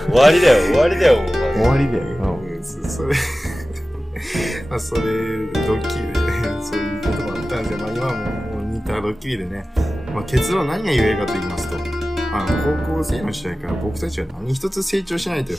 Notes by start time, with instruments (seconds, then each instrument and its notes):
Already playing: qanun A4
0.13 upright bass D2, qanun G4, frame drum
0.21 qanun A4
0.30 qanun G4
0.45 qanun F4
0.73 upright bass D2, qanun F4, frame drum
1.04 qanun A4
1.27 qanun A4
1.34 qanun G4
1.64 upright bass D2, qanun F4, frame drum
1.94 frame drum
2.23 upright bass D3, frame drum
2.84 upright bass D2, frame drum
3.44 upright bass D2, frame drum
4.34 upright bass D2, frame drum
4.95 upright bass D3, qanun A4, frame drum
5.55 upright bass D2, qanun G4, frame drum
5.84 qanun F4
6.15 upright bass D2, qanun F4, frame drum
6.43 qanun D4
6.73 qanun E4
7.03 upright bass D2, qanun F4, frame drum
7.12 qanun F4
7.19 qanun F4
7.27 qanun F4
7.35 qanun F4, frame drum
7.42 qanun F4
7.49 qanun F4
7.56 qanun F4
7.64 upright bass D3, qanun F4, frame drum
7.72 qanun F4
7.79 qanun F4
7.87 qanun F4
7.95 qanun F4
8.01 qanun F4
8.09 qanun F4
8.25 upright bass D2, frame drum
8.86 upright bass D2, frame drum
9.76 upright bass D2, frame drum
10.07 frame drum
10.36 upright bass D3, qanun A4, frame drum
10.96 upright bass D2, qanun G4, frame drum
11.28 qanun F4
11.35 qanun F4
11.42 qanun F4
11.50 qanun F4
11.57 upright bass D2, qanun F4, frame drum
11.63 qanun F4
11.72 qanun F4
11.78 qanun F4
11.85 qanun F4
11.92 qanun F4
12.01 qanun F4
12.17 qanun E4
12.40 qanun C4
12.47 upright bass D2, qanun D4, frame drum
12.79 frame drum
13.09 upright bass D3, frame drum
13.68 upright bass D2, frame drum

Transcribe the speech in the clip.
終わりだよ、終わりだよ、もう。終わりで、うん、うんそそれ、まあそれ、ドッキリでね、そういうこともあったんですよ。まあ今ももう似たドッキリでね、まあ結論何が言えるかと言いますと、あの、高校生の時代から僕たちは何一つ成長しないとよ。